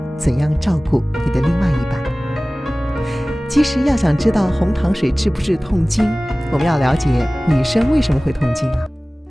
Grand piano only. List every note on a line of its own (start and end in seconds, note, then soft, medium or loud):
0.00 1.18 D#3 soft
0.00 1.17 G#3 medium
0.00 1.16 A#3 medium
0.00 1.17 G#4 medium
0.00 1.14 A#4 medium
1.14 1.44 A#3 medium
1.14 1.43 A#4 medium
1.43 1.74 C#4 medium
1.43 1.72 C#5 medium
1.74 2.04 C#4 medium
1.74 2.06 C#5 medium
2.05 2.46 C#3 soft
2.05 2.46 A#3 soft
2.05 2.35 C4 medium
2.05 2.37 C5 medium
2.36 2.65 D#4 medium
2.36 2.67 D#5 medium
2.66 2.95 C#4 medium
2.66 2.97 C#5 medium
2.95 3.25 A#3 medium
2.95 3.25 A#4 medium
3.27 3.56 A#3 medium
3.27 3.58 A#4 medium
3.57 4.75 C#4 medium
3.57 4.74 C#5 medium
4.18 5.96 F3 soft
4.18 5.96 A#3 soft
4.18 5.97 D#4 medium
5.99 6.29 F4 medium
5.99 6.27 F5 medium
6.29 7.17 C#3 soft
6.29 7.17 A#3 soft
6.29 7.17 C4 soft
6.29 6.59 F4 medium
6.29 6.61 F5 medium
6.59 6.89 G#4 medium
6.59 6.91 G#5 medium
6.89 7.19 F#4 medium
6.89 7.21 F#5 medium
7.20 7.50 F4 medium
7.20 7.52 F5 medium
7.50 8.39 D#4 medium
7.50 8.40 D#5 medium
8.41 8.86 D#4 medium
8.41 8.86 D#5 medium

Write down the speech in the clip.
怎样照顾你的另外一半。其实要想知道红糖水治不治痛经，我们要了解女生为什么会痛经啊？